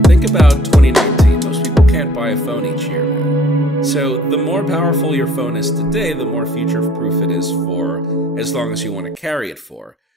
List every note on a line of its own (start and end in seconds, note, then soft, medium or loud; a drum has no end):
0.04 1.86 E3 medium
0.04 1.86 B3 medium
0.04 1.86 G#4 medium
0.04 kick loud
0.04 closed hi-hat medium
0.27 closed hi-hat medium
0.40 kick loud
0.50 closed hi-hat medium
0.73 kick loud
0.73 closed hi-hat medium
0.96 snare loud
0.96 clap medium
0.96 closed hi-hat medium
1.19 kick medium
1.42 closed hi-hat medium
1.65 closed hi-hat medium
1.77 kick medium
1.88 3.69 D3 medium
1.88 5.50 C#4 medium
1.88 3.69 B4 medium
3.71 5.52 E3 medium
3.71 5.52 G#4 medium
5.54 9.15 E3 medium
5.54 9.15 C#4 medium
5.54 9.15 A4 medium